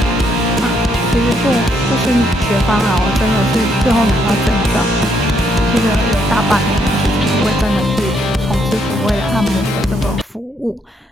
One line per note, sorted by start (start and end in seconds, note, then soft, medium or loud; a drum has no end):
0.01 0.17 A#1 medium
0.01 0.19 A#2 medium
0.01 0.20 F3 loud
0.01 0.21 A#3 loud
0.01 kick medium
0.20 0.36 A#1 loud
0.20 0.56 A#2 loud
0.20 0.57 F3 loud
0.20 0.57 A#3 loud
0.20 kick loud
0.20 open hi-hat medium
0.39 0.54 A#1 medium
0.57 0.73 A#1 medium
0.57 0.74 A#2 medium
0.57 0.75 F3 medium
0.57 0.75 A#3 medium
0.57 snare loud
0.57 open hi-hat medium
0.76 0.91 A#1 medium
0.76 0.93 A#2 medium
0.76 0.93 F3 medium
0.76 0.94 A#3 medium
0.85 kick medium
0.94 1.10 A#1 medium
0.94 1.29 A#2 medium
0.94 1.30 F3 loud
0.94 1.31 A#3 loud
0.94 kick loud
0.94 open hi-hat medium
1.12 1.28 A#1 medium
1.12 kick medium
1.29 1.46 A#1 medium
1.29 1.48 A#2 medium
1.29 1.49 F3 medium
1.29 1.50 A#3 medium
1.29 snare loud
1.29 open hi-hat medium
1.49 1.65 A#1 medium
1.49 1.67 A#2 medium
1.49 1.67 F3 loud
1.49 1.67 A#3 loud
1.49 snare medium
1.67 1.84 C2 medium
1.67 2.04 C3 loud
1.67 2.05 G3 loud
1.67 2.05 C4 loud
1.67 kick loud
1.67 crash loud
1.85 2.02 C2 medium
2.04 2.20 C2 medium
2.04 2.22 C3 medium
2.04 2.22 G3 medium
2.04 2.23 C4 medium
2.04 snare loud
2.04 open hi-hat medium
2.22 2.38 F2 medium
2.22 2.39 C3 medium
2.22 2.40 G3 medium
2.22 2.40 C4 medium
2.33 kick medium
2.41 2.73 C2 medium
2.41 2.77 C3 medium
2.41 2.78 G3 loud
2.41 2.78 C4 loud
2.41 kick loud
2.41 open hi-hat medium
2.60 kick medium
2.77 2.94 C2 medium
2.77 2.96 C3 medium
2.77 2.97 G3 medium
2.77 2.97 C4 loud
2.77 snare loud
2.77 open hi-hat medium
2.97 3.13 C2 medium
2.97 3.15 C3 medium
2.97 3.15 G3 loud
2.97 3.16 C4 loud
2.97 kick loud
3.16 3.32 C2 medium
3.16 3.52 C3 medium
3.16 3.53 G3 loud
3.16 3.53 C4 loud
3.16 kick loud
3.16 open hi-hat medium
3.35 3.51 C2 medium
3.53 3.69 C2 medium
3.53 3.71 C3 medium
3.53 3.71 G3 medium
3.53 3.71 C4 loud
3.53 snare loud
3.53 open hi-hat medium
3.72 3.88 C2 medium
3.72 3.89 C3 medium
3.72 3.90 G3 medium
3.72 3.90 C4 medium
3.81 kick medium
3.90 4.06 C2 medium
3.90 4.27 C3 medium
3.90 4.27 G3 loud
3.90 4.28 C4 loud
3.90 kick loud
3.90 open hi-hat medium
4.09 4.25 C2 medium
4.09 kick medium
4.28 4.44 C2 loud
4.28 4.45 C3 loud
4.28 4.45 G3 loud
4.28 4.46 C4 loud
4.28 snare loud
4.28 open hi-hat medium
4.46 4.62 C2 medium
4.46 4.63 C3 loud
4.46 4.64 G3 medium
4.46 4.64 C4 loud
4.46 kick loud
4.64 4.80 A#1 loud
4.64 5.01 A#2 medium
4.64 5.02 F3 loud
4.64 5.02 A#3 loud
4.64 kick loud
4.64 crash loud
4.83 4.99 A#1 medium
5.00 5.17 A#1 medium
5.00 5.19 A#2 medium
5.00 5.19 F3 medium
5.00 5.20 A#3 loud
5.00 snare loud
5.00 open hi-hat medium
5.19 5.35 D2 medium
5.19 5.37 A#2 medium
5.19 5.37 F3 medium
5.19 5.38 A#3 medium
5.30 kick medium
5.38 5.70 A#1 medium
5.38 5.75 A#2 loud
5.38 5.75 F3 medium
5.38 5.75 A#3 loud
5.38 kick medium
5.38 open hi-hat medium
5.57 kick medium
5.76 5.91 A#1 medium
5.76 5.93 A#2 medium
5.76 5.94 F3 loud
5.76 5.94 A#3 loud
5.76 snare loud
5.76 open hi-hat medium
5.94 6.10 A#1 medium
5.94 6.11 A#2 medium
5.94 6.12 F3 loud
5.94 6.12 A#3 loud
5.94 kick medium
6.13 6.29 G1 loud
6.13 6.49 G2 medium
6.13 6.50 D3 loud
6.13 6.50 G3 loud
6.13 kick loud
6.13 open hi-hat medium
6.30 6.46 G1 medium
6.49 6.65 G1 medium
6.49 6.68 G2 medium
6.49 6.68 D3 medium
6.49 6.69 G3 medium
6.49 snare loud
6.49 open hi-hat medium
6.67 6.83 G1 medium
6.67 6.85 G2 medium
6.67 6.86 D3 medium
6.67 6.86 G3 medium
6.78 kick medium
6.86 7.03 G1 medium
6.86 7.22 G2 loud
6.86 7.23 D3 medium
6.86 7.24 G3 loud
6.86 kick loud
6.86 open hi-hat medium
7.05 7.21 G1 medium
7.05 kick medium
7.22 7.39 G1 medium
7.22 7.41 G2 medium
7.22 7.42 D3 loud
7.22 7.42 G3 medium
7.22 7.40 D4 medium
7.22 7.41 D5 medium
7.22 snare medium
7.39 7.57 G1 medium
7.39 7.60 G2 medium
7.39 7.75 C4 medium
7.39 7.78 C5 medium
7.43 7.60 D3 loud
7.43 7.59 G3 medium
7.43 snare loud
7.60 7.90 C2 medium
7.60 7.77 C3 medium
7.60 7.78 G3 medium
7.60 7.78 C4 loud
7.60 kick loud
7.60 open hi-hat medium
7.78 7.96 C3 medium
7.78 7.96 G3 medium
7.78 8.13 C4 medium
7.78 8.15 C5 medium
7.78 open hi-hat soft
7.97 8.12 C2 medium
7.97 8.14 C3 medium
7.97 8.14 G3 medium
7.97 snare loud
7.97 open hi-hat medium
8.15 8.30 C2 medium
8.15 8.33 C3 medium
8.15 8.34 G3 medium
8.15 8.34 C4 loud
8.15 8.50 D4 medium
8.15 8.50 D5 medium
8.15 open hi-hat medium
8.34 8.63 C2 medium
8.34 8.51 C3 medium
8.34 8.51 G3 medium
8.34 kick loud
8.34 open hi-hat medium
8.53 8.70 C3 medium
8.53 8.70 G3 medium
8.53 9.05 C4 medium
8.53 9.05 C5 medium
8.53 kick medium
8.53 open hi-hat medium
8.71 8.86 C2 medium
8.71 8.88 C3 medium
8.71 8.89 G3 medium
8.71 8.90 C4 loud
8.71 snare loud
8.71 open hi-hat medium
8.89 9.04 G2 medium
8.89 9.06 C3 medium
8.89 9.07 G3 medium
8.89 open hi-hat medium
9.07 9.38 C2 medium
9.07 9.25 C3 medium
9.07 9.26 G3 medium
9.07 9.26 C4 medium
9.07 9.61 E4 medium
9.07 9.61 E5 loud
9.07 kick loud
9.07 open hi-hat medium
9.27 9.44 C3 medium
9.27 9.44 G3 medium
9.27 open hi-hat medium
9.46 9.61 C2 medium
9.46 9.62 C3 medium
9.46 9.63 G3 medium
9.46 snare loud
9.46 open hi-hat medium
9.64 9.79 C2 medium
9.64 9.80 C3 medium
9.64 9.81 G3 medium
9.64 9.82 C4 medium
9.64 open hi-hat medium
9.81 10.12 C2 medium
9.81 9.99 C3 medium
9.81 9.99 G3 medium
9.81 kick loud
9.81 open hi-hat medium
10.01 10.18 C3 medium
10.01 10.18 G3 medium
10.01 kick medium
10.01 open hi-hat medium